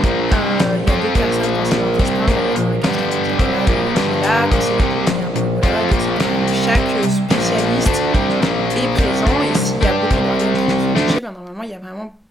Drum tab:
HH |x-x-x-x-x-x-x-x-|x-x-x-x-x-x-x-x-|x-x-x-x-x-x-x-x-|x-x-x-x-x-x-x-x-|
SD |----o-------o---|----o-------o---|----o-------o---|----o------oo---|
BD |o-o---o-o-----o-|o-------o-o-----|o-o-----o-o-----|o-------o-o-----|

HH |x-x-x-x-x-x-----|
SD |----o------oo-oo|
BD |o-o---o-o-------|